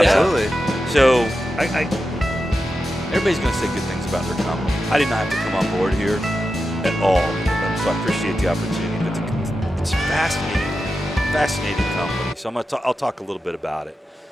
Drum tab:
CC |----------------|----------------|----------------|----------------|
HH |x-x-x-xxx-x-x-x-|x-x-x-xxx-xxx-xx|x-x-x-xxx-x-x-x-|x-x-x-xx--------|
SD |----o-------o---|----o-------o---|----o--o----o---|----o---o-------|
T1 |----------------|----------------|----------------|----------oo----|
T2 |----------------|----------------|----------------|------------o---|
FT |----------------|----------------|----------------|--------------oo|
BD |o-----o-------o-|o-----o-------o-|------o-------o-|o-----o---------|

CC |x---------------|
HH |--o-o-o-o-o-o-o-|
SD |---oo-------o---|
T1 |----------------|
T2 |----------------|
FT |----------------|
BD |o---o---o---o---|